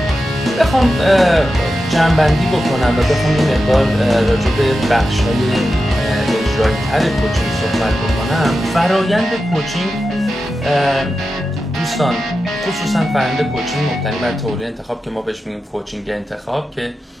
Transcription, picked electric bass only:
0.10 0.26 C#2 loud
0.26 0.44 C#2 medium
0.45 0.62 A#2 loud
0.64 0.81 C#2 loud
0.82 0.99 C#2 medium
0.99 1.17 C#2 medium
1.18 1.35 C#2 medium
1.37 1.54 C2 medium
1.56 1.71 A#1 medium
1.72 1.89 F2 medium
1.90 2.07 A#1 loud
2.10 2.27 A#1 loud
2.28 2.45 A#1 medium
2.46 2.63 A#1 loud
2.64 2.81 A#1 medium
2.83 3.00 A#1 medium
3.02 3.18 G#1 medium
3.19 3.36 G#1 medium
3.37 3.53 F2 loud
3.56 3.72 G#1 medium
3.74 3.90 G#1 loud
3.92 4.09 G#1 medium
4.10 4.26 G#1 medium
4.28 4.45 G#1 medium
4.46 4.63 G#1 loud
4.64 4.81 D#2 medium
4.82 4.99 G#1 loud
5.01 5.17 G#1 loud
5.19 5.35 G#1 loud
5.37 5.54 G#1 loud
5.55 5.71 G#1 medium
5.73 5.90 G#1 loud
5.92 6.08 C#2 loud
6.11 6.27 C#2 loud
6.29 6.45 A#2 medium
6.46 6.63 C#2 loud
6.64 6.81 C#2 medium
6.84 7.00 C#2 medium
7.02 7.18 C#2 medium
7.19 7.36 C#2 medium
7.36 7.53 A#1 loud
7.55 7.72 F2 loud
7.74 7.90 A#1 medium
7.91 8.08 A#1 loud
8.09 8.26 A#1 medium
8.27 8.44 A#1 medium
8.46 8.63 A#1 medium
8.64 8.81 A#1 medium

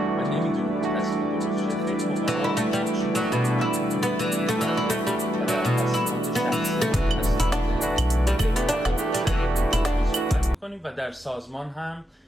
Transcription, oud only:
2.28 2.43 E3 medium
2.44 2.56 E4 medium
2.57 2.66 A3 medium
2.73 2.81 G3 medium
3.15 3.31 F#3 medium
3.32 3.59 B2 medium
3.61 3.73 E4 medium
4.03 4.19 B3 medium
4.19 4.47 E3 medium
4.49 4.60 A3 loud
4.61 4.76 E3 medium
4.77 4.89 E4 medium
4.90 4.99 A3 medium
5.07 5.14 G3 medium
5.48 5.64 F#3 medium
5.65 5.92 B2 medium
5.94 6.06 E4 medium
6.35 6.51 B3 medium
6.52 6.80 E3 medium
6.82 6.93 A3 loud
6.94 7.10 E3 medium
7.40 7.52 E4 medium
7.52 7.68 D4 medium
8.27 8.34 G3 medium
8.39 8.54 A3 medium
8.56 8.68 B3 medium
8.69 8.85 D4 medium
8.85 8.97 B3 medium
9.14 9.21 G3 medium
9.27 9.43 E3 loud
9.73 9.85 E4 medium
9.85 10.01 D4 medium

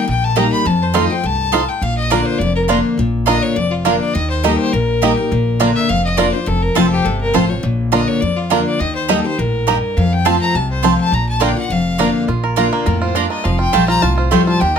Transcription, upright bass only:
0.08 0.48 A#1 medium
0.65 1.05 F2 loud
1.24 1.63 C2 medium
1.81 2.21 A#1 medium
2.39 2.80 F1 medium
2.98 3.38 A#1 medium
3.56 3.96 F1 medium
4.15 4.55 D#2 loud
4.73 5.13 A#1 medium
5.31 5.71 A#1 loud
5.89 6.29 F1 medium
6.47 6.67 F1 loud
6.76 7.01 F1 medium
7.05 7.30 G1 medium
7.34 7.59 A1 medium
7.63 8.03 A#1 loud
8.22 8.62 F2 medium
8.80 9.20 D#2 loud
9.38 9.78 A#1 medium
9.97 10.36 F2 loud
10.54 10.94 C2 medium
11.12 11.52 A#1 loud
11.70 12.10 F1 medium
12.28 12.68 A#1 medium
12.87 13.26 F2 medium
13.45 13.65 F1 loud
13.75 13.99 A#1 medium
14.03 14.28 C2 medium
14.32 14.56 D2 medium
14.61 14.78 D#2 loud

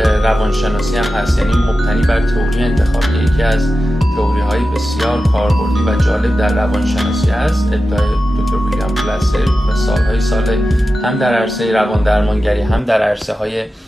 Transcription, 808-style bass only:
0.05 1.25 D#1 loud
1.29 1.52 D#1 loud
1.53 2.01 D#1 loud
2.03 2.74 D#1 loud
2.77 3.04 D#1 loud
3.02 3.26 D#2 loud
3.27 3.98 D#1 loud
4.01 4.65 B1 loud
4.63 5.22 C#2 medium
5.25 5.49 B1 loud
5.50 5.76 B1 loud
5.75 5.89 D#2 loud
5.87 5.99 B1 loud
6.00 7.00 B1 loud
6.99 7.13 D#2 loud
7.11 7.23 B1 loud
7.24 7.95 B1 loud
7.98 9.18 F#1 loud
9.22 9.46 F#1 loud
9.47 9.94 F#1 loud
9.96 10.68 F#1 loud
10.71 10.96 F#1 loud
11.95 12.34 G#1 loud
12.32 12.67 A#1 loud
12.69 12.79 G#1 loud

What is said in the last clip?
روانشناسی هم هست یعنی مبتنی بر تئوری انتخاب که یکی از تئوری های بسیار کاربردی و جالب در روانشناسی هست ابداع دکتر ویلیام کلاسر و سالهای سال هم در عرصه روان درمانگری هم در عرصه های